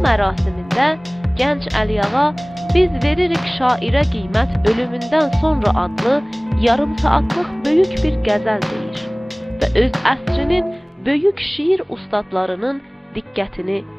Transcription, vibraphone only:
X:1
M:4/4
L:1/8
Q:"Swing 16ths" 1/4=91
K:Bblyd
V:1 name="Vibraphone"
F, F,2 F, F, F,2 f | F, F,2 F, F, F,2 f | A, A,2 A, A, A,2 c | z6 z [A,Fe] |
z8 |]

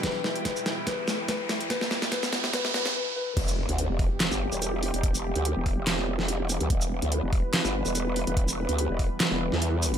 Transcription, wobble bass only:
X:1
M:4/4
L:1/16
Q:"Swing 16ths" 1/4=144
K:Em
V:1 name="Wobble bass" clef=bass
z16 | z16 | E,,,3 D,,2 E,,,2 z2 G,,,2 E,,,4 E,,,- | E,,, E,,,2 D,,2 E,,,2 E,,,8 D,, |
E,,,3 D,,2 E,,,2 z2 G,,,2 E,,,4 E,,,- | E,,, E,,,2 D,,2 E,,,2 z2 E,,,2 E,,4- E,, |]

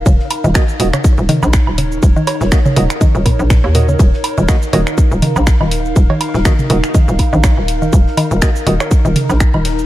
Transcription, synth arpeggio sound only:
X:1
M:4/4
L:1/16
Q:"Swing 16ths" 1/4=122
K:Ebm
V:1 name="Synth arpeggio sound" clef=bass
D, z2 E, z3 D, z2 E, z3 D, z | z E, z3 D, z2 E, z B,, z B,, z B,, D, | z3 E, z2 E, z3 E, z2 E, z2 | z E, z2 E, z3 E, z2 E, z3 E, |
z2 E, z3 E, z2 E, z3 E, z2 |]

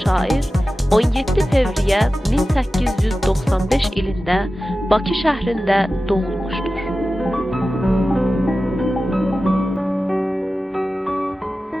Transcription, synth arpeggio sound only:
X:1
M:4/4
L:1/16
Q:1/4=123
K:F#dor
V:1 name="Synth arpeggio sound" clef=bass
z F, D z F, D z F, D z F, D z F, D z | F, D z F, D z F, D z F, F, z C F, z G, | F, D z F, D z F, D z F, D z F, D z F, | D z F, D z F, D z F, D z F, D z F, D |
z F, D z F, D z F, D z F, D z F, D z |]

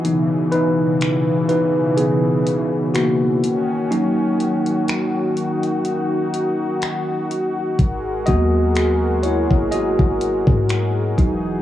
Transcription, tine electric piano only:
X:1
M:4/4
L:1/8
Q:"Swing 16ths" 1/4=62
K:G#m
V:1 name="Tine electric piano"
z [DB]2 [DB] [B,G]2 [A,F]2 | D2 z6 | z [Fd]2 [Ec] [Fd]4 |]
V:2 name="Tine electric piano"
[E,B,D]6- [E,B,D] z | [F,A,C]8 | z [F,A,B,]6 [F,G,D] |]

